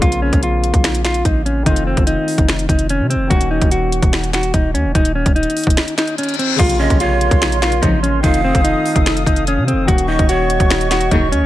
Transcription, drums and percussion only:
0.02 kick loud
0.02 closed hi-hat medium
0.12 closed hi-hat medium
0.33 kick loud
0.33 closed hi-hat medium
0.43 closed hi-hat medium
0.64 closed hi-hat medium
0.74 kick loud
0.74 closed hi-hat medium
0.84 finger snap loud
0.84 snare loud
0.84 closed hi-hat medium
0.95 closed hi-hat medium
1.05 finger snap medium
1.05 snare medium
1.05 closed hi-hat medium
1.14 closed hi-hat medium
1.25 kick medium
1.25 closed hi-hat medium
1.46 closed hi-hat medium
1.66 kick loud
1.66 closed hi-hat medium
1.76 closed hi-hat medium
1.97 kick loud
1.97 closed hi-hat medium
2.07 closed hi-hat medium
2.28 open hi-hat medium
2.38 kick loud
2.38 closed hi-hat medium
2.49 finger snap medium
2.49 snare loud
2.49 closed hi-hat medium
2.59 closed hi-hat medium
2.69 kick loud
2.69 closed hi-hat medium
2.79 closed hi-hat medium
2.89 closed hi-hat medium
3.11 closed hi-hat medium
3.31 kick loud
3.31 closed hi-hat medium
3.41 closed hi-hat medium
3.62 kick loud
3.62 closed hi-hat medium
3.71 closed hi-hat medium
3.92 closed hi-hat medium
4.03 kick loud
4.03 closed hi-hat medium
4.13 finger snap medium
4.13 snare loud
4.13 closed hi-hat medium
4.24 closed hi-hat medium
4.33 finger snap medium
4.33 snare medium
4.33 closed hi-hat medium
4.43 closed hi-hat medium
4.54 kick medium
4.54 closed hi-hat medium
4.75 closed hi-hat medium
4.95 kick loud
4.95 closed hi-hat medium
5.05 closed hi-hat medium
5.26 kick loud
5.26 closed hi-hat soft
5.36 closed hi-hat soft
5.43 closed hi-hat medium
5.50 closed hi-hat medium
5.57 closed hi-hat medium
5.57 open hi-hat medium
5.64 kick loud
5.64 closed hi-hat medium
5.70 closed hi-hat medium
5.77 finger snap medium
5.77 snare loud
5.77 closed hi-hat medium
5.88 closed hi-hat medium
5.98 finger snap medium
5.98 snare loud
5.98 closed hi-hat medium
6.07 closed hi-hat medium
6.18 closed hi-hat medium
6.23 closed hi-hat medium
6.29 closed hi-hat medium
6.34 closed hi-hat soft
6.39 closed hi-hat medium
6.59 kick loud
6.59 closed hi-hat medium
6.59 crash loud
6.70 closed hi-hat medium
6.90 kick loud
6.90 closed hi-hat medium
7.00 closed hi-hat medium
7.21 closed hi-hat medium
7.31 kick loud
7.31 closed hi-hat medium
7.42 finger snap loud
7.42 snare loud
7.42 closed hi-hat medium
7.52 closed hi-hat medium
7.62 finger snap medium
7.62 snare medium
7.62 closed hi-hat medium
7.72 closed hi-hat medium
7.83 kick medium
7.83 closed hi-hat medium
8.04 closed hi-hat medium
8.24 kick loud
8.24 closed hi-hat medium
8.34 closed hi-hat medium
8.55 kick loud
8.55 closed hi-hat medium
8.65 closed hi-hat medium
8.86 open hi-hat loud
8.96 kick loud
8.96 closed hi-hat medium
9.06 finger snap medium
9.06 snare loud
9.06 closed hi-hat medium
9.17 closed hi-hat medium
9.26 kick loud
9.26 closed hi-hat medium
9.36 closed hi-hat medium
9.47 closed hi-hat medium
9.68 closed hi-hat medium
9.88 kick loud
9.88 closed hi-hat medium
9.98 closed hi-hat medium
10.19 kick loud
10.19 closed hi-hat medium
10.29 closed hi-hat medium
10.50 closed hi-hat medium
10.60 kick loud
10.60 closed hi-hat medium
10.70 finger snap loud
10.70 snare loud
10.70 closed hi-hat medium
10.81 closed hi-hat medium
10.91 finger snap medium
10.91 snare loud
10.91 closed hi-hat medium
11.01 closed hi-hat medium
11.11 kick medium
11.11 closed hi-hat medium
11.32 closed hi-hat medium

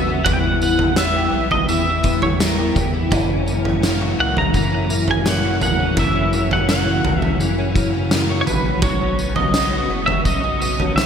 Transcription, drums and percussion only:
0.26 kick loud
0.26 floor tom loud
0.26 tambourine medium
0.62 tambourine medium
0.79 floor tom medium
0.96 snare loud
0.96 tambourine loud
1.51 floor tom medium
1.68 tambourine medium
2.03 kick medium
2.03 tambourine medium
2.22 floor tom medium
2.40 snare loud
2.40 tambourine medium
2.76 kick medium
2.76 floor tom medium
2.76 tambourine medium
3.12 kick loud
3.12 floor tom loud
3.12 tambourine medium
3.47 tambourine medium
3.65 floor tom medium
3.83 snare loud
3.83 tambourine loud
4.37 floor tom medium
4.54 kick medium
4.54 tambourine medium
4.90 tambourine medium
5.08 floor tom medium
5.26 snare loud
5.26 tambourine medium
5.61 floor tom medium
5.61 tambourine medium
5.97 kick loud
5.97 floor tom loud
5.97 tambourine medium
6.33 tambourine medium
6.51 floor tom medium
6.69 snare loud
6.69 tambourine loud
7.05 floor tom medium
7.22 floor tom medium
7.40 tambourine medium
7.76 kick medium
7.76 tambourine medium
8.11 snare loud
8.11 tambourine medium
8.47 floor tom medium
8.47 tambourine medium
8.82 kick loud
8.82 floor tom loud
8.82 tambourine medium
9.19 tambourine medium
9.36 floor tom medium
9.54 snare loud
9.54 tambourine medium
10.08 floor tom medium
10.25 kick medium
10.25 tambourine medium
10.62 tambourine medium
10.80 floor tom medium
10.98 snare loud
10.98 tambourine medium

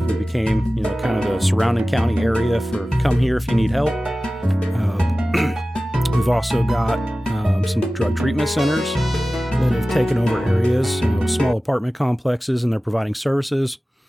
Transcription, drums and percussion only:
0.08 cowbell loud
0.08 high conga soft
0.08 low agogo medium
0.08 maracas medium
0.27 high conga soft
0.27 maracas medium
0.46 cowbell medium
0.46 high conga medium
0.46 low agogo loud
0.46 claves medium
0.46 maracas medium
0.65 high conga medium
0.65 maracas soft
0.84 cowbell loud
0.84 high conga soft
0.84 low agogo medium
0.84 maracas medium
1.03 high conga soft
1.03 low agogo medium
1.22 cowbell medium
1.22 high conga medium
1.22 low agogo loud
1.22 claves medium
1.22 maracas medium
1.41 high conga soft
1.41 maracas soft
1.59 cowbell loud
1.59 high conga soft
1.59 low agogo medium
1.59 maracas medium
1.78 high conga soft
1.78 high timbale medium
1.97 cowbell medium
1.97 high conga medium
1.97 low agogo loud
1.97 claves medium
1.97 maracas medium
2.16 high conga medium
2.16 low timbale loud
2.16 low agogo medium
2.16 maracas soft
2.35 cowbell loud
2.35 high conga soft
2.35 low agogo loud
2.35 claves medium
2.35 maracas medium
2.54 high conga soft
2.54 low agogo medium
2.73 cowbell medium
2.73 high conga medium
2.73 maracas medium
2.91 cowbell medium
2.91 high conga soft
2.91 low conga medium
2.91 low agogo loud
2.91 claves medium
2.91 maracas soft
3.10 cowbell loud
3.10 high conga soft
3.10 low conga medium
3.10 low agogo medium
3.10 maracas medium
3.29 high conga soft
3.48 cowbell medium
3.48 high conga medium
3.48 low timbale medium
3.48 low agogo loud
3.48 claves medium
3.48 maracas medium
3.67 high conga medium
3.67 maracas soft
3.86 cowbell loud
3.86 low agogo medium
3.86 maracas medium
4.05 high conga soft
4.05 low agogo medium
4.05 maracas medium
4.24 cowbell medium
4.24 high conga medium
4.24 low agogo loud
4.24 claves medium
4.24 maracas medium
4.43 high conga soft
4.43 maracas soft
4.62 cowbell loud
4.62 high conga soft
4.62 low agogo medium
4.62 maracas medium
4.81 high conga soft
5.00 cowbell medium
5.00 high conga medium
5.00 low agogo loud
5.00 claves medium
5.00 maracas medium
5.19 high conga medium
5.19 low agogo medium
5.19 maracas soft
5.37 cowbell loud
5.37 low agogo loud
5.37 claves medium
5.37 maracas medium
5.56 high conga soft
5.56 low agogo medium
5.75 cowbell medium
5.75 high conga medium
5.75 maracas medium
5.94 cowbell medium
5.94 high conga soft
5.94 low conga medium
5.94 low agogo loud
5.94 claves medium
5.94 maracas soft
6.13 cowbell loud
6.13 high conga soft
6.13 low agogo medium
6.13 maracas medium
6.32 high conga soft
6.50 cowbell medium
6.50 high conga medium
6.50 low agogo loud
6.50 claves medium
6.50 maracas medium
6.70 high conga medium
6.70 maracas soft
6.88 cowbell loud
6.88 low agogo medium
6.88 maracas medium
7.07 high conga soft
7.07 low agogo medium
7.26 cowbell medium
7.26 high conga loud
7.26 low agogo loud
7.26 claves medium
7.26 maracas medium
7.45 high conga soft
7.45 maracas soft
7.63 cowbell loud
7.63 high conga soft
7.63 low agogo medium
7.63 maracas medium
7.82 high bongo medium
7.82 high conga soft
7.82 high timbale loud
7.82 maracas medium
8.01 cowbell medium
8.01 high bongo loud
8.01 high conga medium
8.01 low agogo loud
8.01 claves medium
8.01 maracas medium
8.20 low bongo medium
8.20 high conga medium
8.20 low timbale loud
8.20 low agogo medium
8.20 maracas soft
8.38 cowbell loud
8.38 high conga soft
8.38 low agogo loud
8.38 claves medium
8.38 maracas medium
8.58 high conga soft
8.58 low agogo medium
8.77 cowbell medium
8.77 high conga medium
8.77 maracas medium
8.95 cowbell medium
8.95 high conga soft
8.95 low conga medium
8.95 low agogo loud
8.95 claves medium
8.95 maracas soft
9.14 cowbell loud
9.14 high conga soft
9.14 low conga medium
9.14 low agogo medium
9.14 maracas medium
9.33 maracas medium
9.51 cowbell medium
9.51 high conga medium
9.51 low agogo loud
9.51 claves medium
9.51 maracas medium
9.70 high conga medium
9.70 maracas soft
9.89 cowbell loud
9.89 low agogo medium
9.89 maracas medium
10.08 high conga soft
10.08 low agogo medium
10.08 maracas medium
10.26 cowbell medium
10.26 high conga loud
10.26 low agogo loud
10.26 claves medium
10.26 maracas medium
10.46 high conga soft
10.46 maracas soft
10.64 cowbell loud
10.64 high conga soft
10.64 low agogo medium
10.64 maracas medium
10.83 high conga soft
10.83 maracas medium
11.02 cowbell medium
11.02 high conga medium
11.02 low timbale medium
11.02 low agogo loud
11.02 claves medium
11.02 maracas medium
11.21 high conga medium
11.21 low agogo medium
11.21 maracas soft
11.40 cowbell loud
11.40 high conga soft
11.40 low agogo loud
11.40 claves medium
11.40 maracas medium

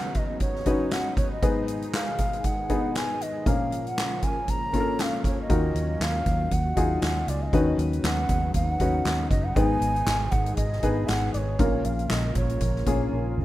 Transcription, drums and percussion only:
0.15 kick medium
0.15 closed hi-hat medium
0.40 kick medium
0.40 closed hi-hat medium
0.55 snare soft
0.66 kick medium
0.66 closed hi-hat medium
0.91 snare medium
0.91 clap medium
0.91 closed hi-hat medium
1.17 kick medium
1.17 closed hi-hat medium
1.43 kick loud
1.43 closed hi-hat medium
1.68 closed hi-hat medium
1.82 closed hi-hat soft
1.93 snare loud
1.93 clap medium
1.93 closed hi-hat medium
2.18 kick medium
2.18 closed hi-hat medium
2.33 closed hi-hat soft
2.44 kick medium
2.44 closed hi-hat medium
2.69 kick medium
2.69 closed hi-hat medium
2.95 snare medium
2.95 clap medium
2.95 closed hi-hat medium
3.21 closed hi-hat medium
3.46 kick loud
3.46 closed hi-hat medium
3.72 closed hi-hat medium
3.87 closed hi-hat soft
3.98 snare medium
3.98 clap medium
3.98 closed hi-hat medium
4.22 kick medium
4.22 closed hi-hat medium
4.48 kick medium
4.48 closed hi-hat medium
4.74 kick medium
4.74 closed hi-hat medium
4.99 snare medium
4.99 clap medium
4.99 closed hi-hat medium
5.24 kick medium
5.24 closed hi-hat medium
5.50 kick loud
5.50 closed hi-hat medium
5.75 closed hi-hat medium
6.01 snare loud
6.01 clap medium
6.01 closed hi-hat medium
6.26 kick medium
6.26 closed hi-hat medium
6.51 kick medium
6.51 closed hi-hat medium
6.77 kick medium
6.77 closed hi-hat medium
7.02 snare loud
7.02 clap medium
7.02 closed hi-hat medium
7.28 closed hi-hat medium
7.53 kick medium
7.53 closed hi-hat medium
7.79 closed hi-hat medium
7.93 closed hi-hat soft
8.04 snare loud
8.04 clap medium
8.04 closed hi-hat medium
8.29 kick medium
8.29 closed hi-hat medium
8.54 kick medium
8.54 closed hi-hat medium
8.80 kick medium
8.80 closed hi-hat medium
9.05 snare medium
9.05 clap medium
9.05 closed hi-hat medium
9.31 kick medium
9.31 closed hi-hat medium
9.56 kick loud
9.56 closed hi-hat medium
9.82 closed hi-hat medium
9.96 closed hi-hat soft
10.07 snare loud
10.07 clap medium
10.07 closed hi-hat medium
10.31 kick medium
10.31 closed hi-hat medium
10.46 closed hi-hat soft
10.57 kick medium
10.57 closed hi-hat medium
10.72 snare soft
10.83 kick medium
10.83 closed hi-hat medium
11.08 snare medium
11.08 clap medium
11.08 closed hi-hat medium
11.34 closed hi-hat medium
11.59 kick loud
11.59 closed hi-hat medium
11.85 closed hi-hat medium
11.99 closed hi-hat soft
12.10 snare loud
12.10 clap medium
12.10 closed hi-hat medium
12.35 kick medium
12.35 closed hi-hat medium
12.49 closed hi-hat soft
12.61 kick medium
12.61 closed hi-hat medium
12.76 snare soft
12.86 kick medium
12.86 closed hi-hat medium
13.12 high tom soft
13.38 mid tom medium

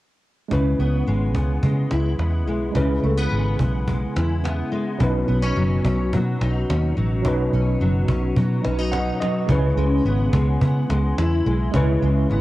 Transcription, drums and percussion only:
0.51 cajon bass medium
0.80 cajon slap soft
1.07 cajon slap soft
1.35 cajon bass loud
1.63 cajon bass medium
1.91 cajon slap medium
2.19 cajon slap medium
2.48 cajon slap soft
2.75 cajon bass medium
3.04 cajon slap soft
3.31 cajon slap soft
3.59 cajon bass loud
3.88 cajon bass medium
4.16 cajon slap medium
4.45 cajon slap medium
4.73 cajon slap soft
5.00 cajon bass medium
5.29 cajon slap soft
5.56 cajon slap soft
5.85 cajon bass loud
6.13 cajon bass medium
6.41 cajon slap medium
6.70 cajon slap medium
6.98 cajon slap soft
7.25 cajon bass medium
7.53 cajon slap soft
7.80 cajon slap soft
8.08 cajon bass loud
8.36 cajon bass medium
8.65 cajon slap medium
8.93 cajon slap medium
9.22 cajon slap medium
9.49 cajon bass medium
9.78 cajon slap soft
10.05 cajon slap soft
10.33 cajon bass loud
10.61 cajon bass medium
10.90 cajon slap medium
11.18 cajon slap medium
11.47 cajon slap soft
11.74 cajon bass medium
12.03 cajon slap soft
12.30 cajon slap soft

